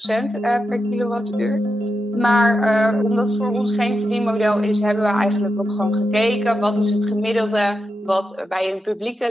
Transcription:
<<
  \new Staff \with { instrumentName = "Kalimba" } { \time 7/8 \key gis \major \tempo 4 = 94 gis8 gis'8 bis16 gis'8 bis16 bis'8 bis16 gis'8 gis16 | gis'8 cis'8 gis'16 gis8 gis'16 r8 gis'16 gis8 gis'16 | r8 gis'8 bis16 gis'8 bis16 bis'8 bis16 gis'8 gis16 | gis'8 bis8 gis'16 gis8 gis'16 r8 gis'16 gis8 gis'16 | }
  \new Staff \with { instrumentName = "Kalimba" } { \clef bass \time 7/8 \key gis \major r4 gis4 gis4. | gis4 gis4 gis4. | gis4 gis4 gis4. | gis4 gis4 gis4. | }
>>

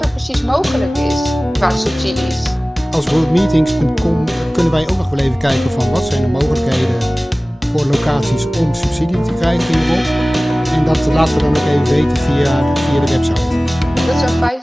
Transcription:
<<
  \new Staff \with { instrumentName = "French horn" } { \time 4/4 \key b \phrygian \tempo 4 = 99 r4 c'8 d'8. b16 a8 c'8. r16 | r4 b8 dis'8. b16 a8 b8. r16 | r4 c'16 ais16 gis8 gis16 fis16 ais8 ais8. r16 | r4 bes16 a16 g8 f4 a16 bes16 b8~ |
b8 dis'4 e'8 dis'8 a8 g16 a16 b8~ | b8 d'4 e'8 b8 r8 c'16 d'16 e'8 | }
  \new Staff \with { instrumentName = "Steel-string acoustic guitar" } { \time 4/4 \key b \phrygian d,8 d8 a8 fis'8 d8 a,8 a8 fis'8 | b,8 dis'8 fis'8 b'8 dis'8 b8 fis'8 b'8 | fis,8 ais8 cis'8 fis'8 ais8 fis8 cis'8 fis'8 | bes,8 d'8 f'8 bes'8 d'4 f'8 bes'8 |
<b, fis b dis' fis' b'>8 <b dis' fis' b'>16 <b dis' fis' b'>16 <b, fis b dis' fis' b'>16 <b fis' b'>16 <b fis' b'>8. <b dis' fis' b'>16 <b dis' fis' b'>16 <b dis' fis' b'>16 <b, fis b dis' fis' b'>8 <b dis' fis' b'>16 <b dis' fis' b'>16 | <e, b, e gis b e'>8 <e gis b e'>16 <e gis b e'>16 <e, b, e gis b e'>16 <e gis b e'>16 <e gis b e'>8. <e gis b e'>16 <e gis b e'>16 <e gis b e'>16 <e, b, e gis b e'>8 <e gis b e'>16 <e gis b e'>16 | }
  \new Staff \with { instrumentName = "Picked electric bass" } { \clef bass \time 4/4 \key b \phrygian d,,8 d,,8 d,,8 d,,8 d,,8 c,8 d,8 d,,8 | b,,8 b,,8 b,,8 b,,8 b,,8 dis,,8 b,,8 b,,8 | fis,,8 fis,,8 fis,,8 fis,,8 fis,,8 ees,,8 fis,8 gis,,8 | bes,,8 bes,,8 bes,,8 bes,,8 bes,,8 d,8 bes,,8 bes,,8 |
b,,8 b,,8 b,,8 b,,8 b,,8 dis,8 fis,8 fis,,8 | e,,8 e,,8 e,,8 e,,8 e,,4 e,,8 e,,8 | }
  \new DrumStaff \with { instrumentName = "Drums" } \drummode { \time 4/4 <hh bd>8 <hh bd>8 <hh sn>8 hh16 hh16 hh8 <hh bd>16 hh16 <hh sn>8 <hh sn>16 hh16 | <hh bd>8 <hh bd>16 hh16 <hh sn>8 hh8 hh8 <hh bd>8 <hh sn>8 hh8 | <hh bd>8 <hh bd>8 <hh sn>8 hh16 hh16 hh8 <hh bd>16 hh16 <hh sn>8 hh16 hh16 | <hh bd>8 <hh bd>16 hh16 <hh sn>8 hh8 hh8 <hh bd>8 tommh16 toml16 bd16 sn16 |
<cymc bd>8 hh8 <hh sn>8 hh8 <hh bd>8 hh16 bd16 <hh sn>8 hh8 | <hh bd>8 hh8 <hh sn>8 hh8 <hh bd>8 hh16 bd16 <hh sn>8 hh8 | }
>>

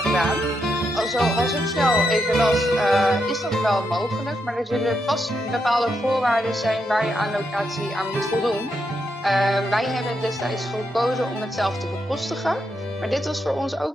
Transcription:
<<
  \new Staff \with { instrumentName = "Violin" } { \time 6/8 \key a \minor \tempo 4. = 105 d'''8 g'''8 f'''8 a'''4 b'''8 | e'''8 a'''8 g'''8 b'''4 c''''8 | d'''8 f'''8 d'''8 e'''16 d'''16 b''16 c'''16 d'''16 e'''16 | c'''2~ c'''8 r8 |
a'8 d''8 c''8 e''8 g''8 f''8 | e''8 d''8 e''8 c''8 d''8 c''8 | d''8 g''8 f''8 a''4 b''8 | a''8 g''8 a''8 f''8 g''8 f''8 |
\key g \mixolydian d''8 g''8 f''8 g''8 b''8 a''8 | d''8 g''8 f''8 g''4 a''8 | g''8 f''8 e''8 d''8 b'8 c''8 | b'4. r4. | }
  \new Staff \with { instrumentName = "Violin" } { \time 6/8 \key a \minor f'8 f'8 d'8 f'8 f'8 r8 | g'8 g'8 e'8 c''8 c''8 r8 | b'8 b'8 f'8 d''8 d''8 r8 | c''8 c''8 a'8 c''8 c''8 r8 |
d''4. c''4. | b'4. a'4. | f'2. | e'4. f'4. |
\key g \mixolydian g'4. a'4. | g'4. g'4. | b'4. a'4. | d''2~ d''16 r8. | }
  \new Staff \with { instrumentName = "Viola" } { \time 6/8 \key a \minor a'4. f'4. | g'4. b'4.~ | b'2. | a'2~ a'16 r8. |
c'8 c'8 a8 c'8 c'8 r8 | d'8 d'8 b8 e'8 e'8 r8 | f'8 f'8 d'8 f'8 f'8 r8 | g'8 g'8 e'8 f'8 f'8 r8 |
\key g \mixolydian g'8 g'8 g'8 e'8 e'8 e'8 | f'8 f'8 f'8 e'8 e'8 e'8 | f'4. e'4. | g'2~ g'8 r8 | }
  \new Staff \with { instrumentName = "Cello" } { \clef bass \time 6/8 \key a \minor d,8 d,8 d,8 d,8 d,8 r8 | e,8 e,8 e,8 e,8 e,8 r8 | d,8 d,8 d,8 gis,8 gis,8 r8 | a,8 a,8 a,8 a,8 a,8 r8 |
a,8 a,8 a,8 a,8 a,8 r8 | gis,8 gis,8 gis,8 a,8 a,8 r8 | d8 d8 d8 d8 d8 r8 | cis8 cis8 cis8 d8 d8 r8 |
\key g \mixolydian b,4. c4. | b,4. c4. | g,4. a,4. | g,2~ g,8 r8 | }
>>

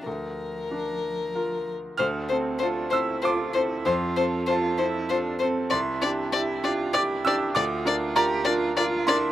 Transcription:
<<
  \new Staff \with { instrumentName = "Violin" } { \time 3/4 \key d \minor \tempo 4 = 97 bes'2~ bes'8 r8 | c''8 c''8 c''8 c''8 c''8 c''8 | c''8 c''8 c''8 c''8 c''8 c''8 | d''8 d''8 d''8 d''8 d''8 d''8 |
d''8 d''8 d''8 d''8 d''8 d''8 | }
  \new Staff \with { instrumentName = "Grand piano" } { \time 3/4 \key d \minor << { r2. | f'''4. e'''8 d'''4 | c'''4 a''4. r8 | c'''2 d'''8 e'''8 |
d'''4 bes''4. c'''8 | } \\ { d,4 d'4 <f' bes'>4 | d,8 <c' a'>8 <f' a'>8 <c' a'>8 <f' a'>8 <c' a'>8 | f,8 <c' a'>8 <f' a'>8 <c' a'>8 <f' a'>8 <c' a'>8 | c,8 <d' g'>8 <e' g'>8 <d' g'>8 <e' g'>8 <d' g'>8 |
d,8 <d' bes'>8 <f' bes'>8 <d' bes'>8 <f' bes'>8 <d' bes'>8 | } >> }
  \new Staff \with { instrumentName = "Cello" } { \time 3/4 \key d \minor f2~ f8 r8 | d'8 c'8 d'8 e'8 f'8 e'8 | f'4 f'8 e'8 d'8 c'8 | e'4 e'8 f'8 e'4 |
f'4 g'8 f'8 f'8 e'8 | }
>>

